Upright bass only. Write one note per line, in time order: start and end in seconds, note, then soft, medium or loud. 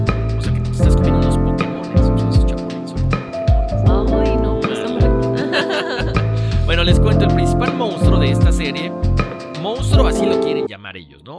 0.07 0.40 A1 medium
0.45 0.78 E1 medium
0.83 1.48 F1 loud
1.97 2.29 A1 medium
2.95 3.08 F1 medium
3.72 3.85 G#1 medium
3.87 4.52 A1 loud
5.00 5.33 B1 medium
5.99 6.12 A1 medium
6.15 6.47 A1 loud
6.53 6.85 E1 medium
6.90 7.55 F1 loud
8.04 8.37 A1 loud
9.03 9.16 F1 medium
9.79 9.92 G#1 medium